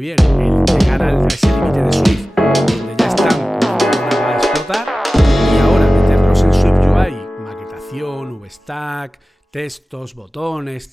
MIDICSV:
0, 0, Header, 1, 4, 480
1, 0, Start_track
1, 0, Key_signature, 3, "minor"
1, 0, Tempo, 625000
1, 143, Time_signature, 4, 2, 24, 8
1, 8008, End_track
2, 0, Start_track
2, 0, Title_t, "Grand piano"
2, 0, Program_c, 0, 0
2, 1102, Note_on_c, 0, 64, 79
2, 1103, Note_on_c, 0, 57, 84
2, 1103, Note_on_c, 0, 61, 77
2, 1103, Note_on_c, 0, 68, 93
2, 1229, Note_off_c, 0, 57, 0
2, 1229, Note_off_c, 0, 64, 0
2, 1229, Note_off_c, 0, 68, 0
2, 1230, Note_off_c, 0, 61, 0
2, 1821, Note_on_c, 0, 64, 82
2, 1822, Note_on_c, 0, 57, 92
2, 1823, Note_on_c, 0, 61, 82
2, 1823, Note_on_c, 0, 68, 98
2, 1949, Note_off_c, 0, 57, 0
2, 1949, Note_off_c, 0, 61, 0
2, 1949, Note_off_c, 0, 64, 0
2, 1949, Note_off_c, 0, 68, 0
2, 2443, Note_on_c, 0, 62, 72
2, 2444, Note_on_c, 0, 59, 72
2, 2444, Note_on_c, 0, 68, 84
2, 2445, Note_on_c, 0, 66, 70
2, 2532, Note_off_c, 0, 62, 0
2, 2533, Note_off_c, 0, 59, 0
2, 2533, Note_off_c, 0, 66, 0
2, 2533, Note_off_c, 0, 68, 0
2, 2922, Note_on_c, 0, 66, 86
2, 2922, Note_on_c, 0, 68, 102
2, 2923, Note_on_c, 0, 59, 91
2, 2923, Note_on_c, 0, 62, 86
2, 3369, Note_off_c, 0, 66, 0
2, 3369, Note_off_c, 0, 68, 0
2, 3370, Note_off_c, 0, 59, 0
2, 3370, Note_off_c, 0, 62, 0
2, 3404, Note_on_c, 0, 59, 97
2, 3404, Note_on_c, 0, 66, 89
2, 3404, Note_on_c, 0, 68, 104
2, 3405, Note_on_c, 0, 62, 89
2, 3493, Note_off_c, 0, 59, 0
2, 3493, Note_off_c, 0, 62, 0
2, 3493, Note_off_c, 0, 66, 0
2, 3493, Note_off_c, 0, 68, 0
2, 3983, Note_on_c, 0, 61, 80
2, 3984, Note_on_c, 0, 57, 87
2, 3984, Note_on_c, 0, 64, 82
2, 3984, Note_on_c, 0, 68, 93
2, 6342, Note_off_c, 0, 57, 0
2, 6342, Note_off_c, 0, 61, 0
2, 6343, Note_off_c, 0, 64, 0
2, 6343, Note_off_c, 0, 68, 0
2, 8008, End_track
3, 0, Start_track
3, 0, Title_t, "Analog synth bass"
3, 0, Program_c, 1, 38
3, 139, Note_on_c, 1, 30, 92
3, 500, Note_off_c, 1, 30, 0
3, 523, Note_on_c, 1, 30, 92
3, 741, Note_off_c, 1, 30, 0
3, 766, Note_on_c, 1, 30, 94
3, 983, Note_off_c, 1, 30, 0
3, 1245, Note_on_c, 1, 30, 95
3, 1568, Note_off_c, 1, 30, 0
3, 1823, Note_on_c, 1, 30, 94
3, 2047, Note_off_c, 1, 30, 0
3, 2304, Note_on_c, 1, 35, 94
3, 2422, Note_off_c, 1, 35, 0
3, 2445, Note_on_c, 1, 32, 95
3, 2768, Note_off_c, 1, 32, 0
3, 2784, Note_on_c, 1, 35, 100
3, 3008, Note_off_c, 1, 35, 0
3, 3021, Note_on_c, 1, 32, 99
3, 3486, Note_off_c, 1, 32, 0
3, 3744, Note_on_c, 1, 38, 99
3, 3968, Note_off_c, 1, 38, 0
3, 3983, Note_on_c, 1, 30, 95
3, 5392, Note_off_c, 1, 30, 0
3, 8008, End_track
4, 0, Start_track
4, 0, Title_t, "Drums"
4, 138, Note_on_c, 9, 38, 48
4, 138, Note_on_c, 9, 42, 52
4, 140, Note_on_c, 9, 36, 91
4, 215, Note_off_c, 9, 38, 0
4, 215, Note_off_c, 9, 42, 0
4, 217, Note_off_c, 9, 36, 0
4, 518, Note_on_c, 9, 42, 69
4, 595, Note_off_c, 9, 42, 0
4, 618, Note_on_c, 9, 38, 51
4, 618, Note_on_c, 9, 42, 53
4, 620, Note_on_c, 9, 36, 91
4, 695, Note_off_c, 9, 38, 0
4, 695, Note_off_c, 9, 42, 0
4, 697, Note_off_c, 9, 36, 0
4, 999, Note_on_c, 9, 42, 66
4, 1075, Note_off_c, 9, 42, 0
4, 1099, Note_on_c, 9, 38, 58
4, 1099, Note_on_c, 9, 42, 49
4, 1101, Note_on_c, 9, 36, 92
4, 1176, Note_off_c, 9, 38, 0
4, 1176, Note_off_c, 9, 42, 0
4, 1177, Note_off_c, 9, 36, 0
4, 1479, Note_on_c, 9, 42, 63
4, 1556, Note_off_c, 9, 42, 0
4, 1576, Note_on_c, 9, 38, 64
4, 1576, Note_on_c, 9, 42, 53
4, 1581, Note_on_c, 9, 36, 95
4, 1653, Note_off_c, 9, 38, 0
4, 1653, Note_off_c, 9, 42, 0
4, 1658, Note_off_c, 9, 36, 0
4, 1959, Note_on_c, 9, 42, 70
4, 2035, Note_off_c, 9, 42, 0
4, 2058, Note_on_c, 9, 38, 72
4, 2058, Note_on_c, 9, 42, 56
4, 2061, Note_on_c, 9, 36, 93
4, 2135, Note_off_c, 9, 38, 0
4, 2135, Note_off_c, 9, 42, 0
4, 2138, Note_off_c, 9, 36, 0
4, 2297, Note_on_c, 9, 38, 77
4, 2374, Note_off_c, 9, 38, 0
4, 2438, Note_on_c, 9, 42, 71
4, 2515, Note_off_c, 9, 42, 0
4, 2536, Note_on_c, 9, 38, 83
4, 2536, Note_on_c, 9, 42, 56
4, 2542, Note_on_c, 9, 36, 96
4, 2613, Note_off_c, 9, 38, 0
4, 2613, Note_off_c, 9, 42, 0
4, 2618, Note_off_c, 9, 36, 0
4, 2778, Note_on_c, 9, 38, 86
4, 2854, Note_off_c, 9, 38, 0
4, 2916, Note_on_c, 9, 42, 67
4, 2993, Note_off_c, 9, 42, 0
4, 3017, Note_on_c, 9, 38, 92
4, 3017, Note_on_c, 9, 42, 54
4, 3021, Note_on_c, 9, 36, 103
4, 3093, Note_off_c, 9, 38, 0
4, 3093, Note_off_c, 9, 42, 0
4, 3098, Note_off_c, 9, 36, 0
4, 3158, Note_on_c, 9, 38, 86
4, 3235, Note_off_c, 9, 38, 0
4, 3400, Note_on_c, 9, 38, 84
4, 3400, Note_on_c, 9, 42, 68
4, 3477, Note_off_c, 9, 38, 0
4, 3477, Note_off_c, 9, 42, 0
4, 3499, Note_on_c, 9, 38, 99
4, 3499, Note_on_c, 9, 42, 55
4, 3501, Note_on_c, 9, 36, 100
4, 3575, Note_off_c, 9, 38, 0
4, 3575, Note_off_c, 9, 42, 0
4, 3578, Note_off_c, 9, 36, 0
4, 3639, Note_on_c, 9, 38, 90
4, 3715, Note_off_c, 9, 38, 0
4, 3879, Note_on_c, 9, 38, 99
4, 3900, Note_off_c, 9, 38, 0
4, 3900, Note_on_c, 9, 38, 76
4, 3947, Note_off_c, 9, 38, 0
4, 3947, Note_on_c, 9, 38, 62
4, 3981, Note_off_c, 9, 38, 0
4, 3981, Note_on_c, 9, 38, 51
4, 3981, Note_on_c, 9, 49, 91
4, 3982, Note_on_c, 9, 36, 114
4, 4029, Note_off_c, 9, 38, 0
4, 4029, Note_on_c, 9, 38, 43
4, 4058, Note_off_c, 9, 49, 0
4, 4059, Note_off_c, 9, 36, 0
4, 4062, Note_off_c, 9, 38, 0
4, 4062, Note_on_c, 9, 38, 34
4, 4139, Note_off_c, 9, 38, 0
4, 8008, End_track
0, 0, End_of_file